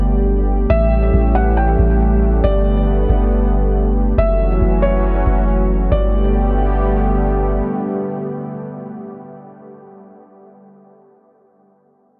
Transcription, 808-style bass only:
Already playing: G1
0.70 A1
1.14 A1
1.79 A1
2.44 G1
3.09 G1
4.18 F#1
4.62 F#1
5.27 F#1
5.92 G1

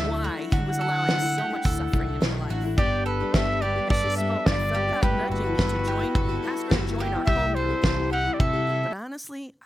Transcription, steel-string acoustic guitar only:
Already playing: D3 F#3 A3 D4 E4
0.23 F#3 A3 D4 E4
0.37 A3 D4 E4
0.51 D3 F#3 A3 D4 E4
0.80 F#3 A3 D4 E4
1.08 D3 F#3 A3 D4 E4
1.22 A3 D4 E4
1.37 F#3 A3 D4 E4
1.50 A3 D4 E4
1.92 F#3 A3 D4 E4
2.21 D3 F#3 A3 D4 E4
2.49 F#3 A3 D4 E4
2.63 A3 D4 E4
2.78 G2 D3 G3 B3 D4 G4
3.20 G3 B3 D4 G4
3.34 G2 D3 G3 B3 D4 G4
3.61 G3 B3 D4 G4
3.76 G3 B3 D4 G4
4.04 G3 B3 D4 G4
4.18 G3 B3 D4 G4
4.46 G2 D3 G3 B3 D4 G4
4.74 G3 B3 D4 G4
4.87 G3 B3 D4 G4
5.02 G3 B3 E4 F#4
5.44 B3 E4 F#4
5.58 G3 B3 E4 F#4
5.86 G3 B3 E4 F#4
5.99 B3 E4 F#4
6.29 B3 E4 F#4
6.43 G3 B3 E4 F#4
6.70 G3 B3 E4 F#4
6.99 G3 B3 E4 F#4
7.12 B3 E4 F#4
7.25 C3 E3 G3 E4 G4
7.69 G3 E4 G4
7.82 C3 E3 G3 E4 G4
8.10 E3 G3 E4 G4
8.24 G3 E4 G4
8.53 G3 E4 G4
8.67 E3 G3 E4 G4

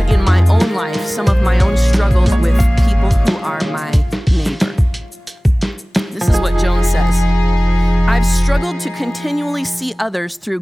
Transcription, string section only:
Already playing: D#3 G#3 F4
1.26 C#3 A#3 G#4
6.27 F3 D#4 G#4

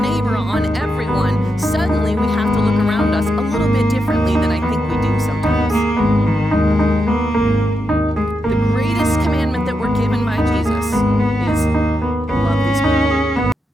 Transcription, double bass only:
0.00 G#1
0.54 D#2
1.08 G#1
1.63 D#2
2.44 G#1
2.99 D#2
3.54 G#1
4.08 D#2
4.90 G#1
5.44 D#2
5.97 G#1
6.51 D#2
7.34 G#1
7.89 D#2
8.43 G#1
8.99 D#2
9.83 G#1
10.38 D#2
10.93 G#1
11.47 D#2
12.29 G#1
12.84 D#2
13.38 G#1

